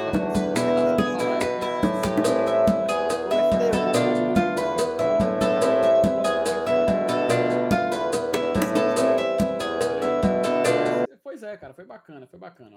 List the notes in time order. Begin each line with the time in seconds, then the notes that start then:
Already playing: F#4
0.12 E2 D3 A3 D4 F#4, high bongo, low bongo, high conga, maracas
0.34 B4, high bongo, high conga, maracas
0.55 B2 D3 G#3 B3 E4, high bongo, high conga, maracas
0.77 high conga, maracas
0.97 D3 G#3 B3 E4 G#4, high bongo, high conga, maracas
1.18 B2 D3 G#3 B3 E4, high bongo, high conga, maracas
1.39 B4, muted steel-string acoustic guitar stroke, high bongo, high conga, maracas
1.61 E4, high bongo, high conga, maracas
1.82 A2 D3 G#3 B3 E4, high bongo, low bongo, high conga, maracas
2.03 G4, high bongo, high conga, maracas
2.17 low bongo
2.24 E3 G3 C4 E4, cowbell, high conga, maracas
2.46 E5, high conga, maracas
2.67 E3 G3 C4 E4, cowbell, high conga, maracas
2.88 E2 G#4, high conga, maracas
3.10 muted steel-string acoustic guitar stroke, cowbell, high conga, maracas
3.30 D3 G#3 B3 E4 E5, high conga, maracas
3.51 B2 D3 G#3 B3 E4, cowbell, high conga, maracas
3.73 D3 G#3 B3 E4 A4, cowbell, high conga, maracas
3.93 B2 D3 A3 B3 D4 F4, cowbell, high conga, maracas
4.15 high conga, maracas
4.35 D3 A3 B3 F4, cowbell, high conga, maracas
4.56 E2 B4, maracas
4.78 muted steel-string acoustic guitar stroke, cowbell, high conga, maracas
4.99 D3 G#3 B3 E4 E5, high conga, maracas
5.20 A2 D3 G#3 B3 E4, cowbell, high conga, maracas
5.41 D3 G#3 B3 E4 A4, cowbell, high conga, maracas
5.61 E3 G3 C4 E4, cowbell, high conga, maracas
5.83 E5, high conga, maracas
6.03 E3 G3 C4 E4, cowbell, high conga, maracas
6.24 E2 G#4, high conga, maracas
6.45 muted steel-string acoustic guitar stroke, cowbell, high conga, maracas
6.66 D3 G#3 B3 E4 E5, high conga, maracas
6.86 B2 D3 G#3 B3 E4, cowbell, high conga, maracas
7.07 D3 G#3 B3 E4 A4, cowbell, maracas
7.28 B2 D3 A3 B3 D4 F4, cowbell, high conga, maracas
7.50 high conga, maracas
7.70 D3 A3 B3 F4, cowbell, high conga, maracas
7.92 E2 B4, maracas
8.13 muted steel-string acoustic guitar stroke, cowbell, high conga, maracas
8.33 D3 G#3 B3 E4 E5, high bongo, high conga, maracas
8.55 A2 D3 G#3 B3 E4, cowbell, high conga, maracas
8.62 low bongo
8.74 D3 G#3 B3 E4 A4, cowbell, low bongo, maracas
8.96 E3 G3 C4 E4, cowbell, high conga, maracas
9.18 E5, high conga, maracas
9.38 E3 G3 C4 E4, cowbell, high conga, maracas
9.59 E2 G#4, high conga, maracas
9.80 muted steel-string acoustic guitar stroke, cowbell, high conga, maracas
10.01 D3 G#3 B3 E4 E5, high conga, maracas
10.22 B2 D3 G#3 B3 E4, cowbell, high conga, maracas
10.44 D3 G#3 B3 E4 A4, cowbell, maracas
10.64 B2 D3 A3 B3 D4 F4, cowbell, high conga, maracas
10.86 high conga, maracas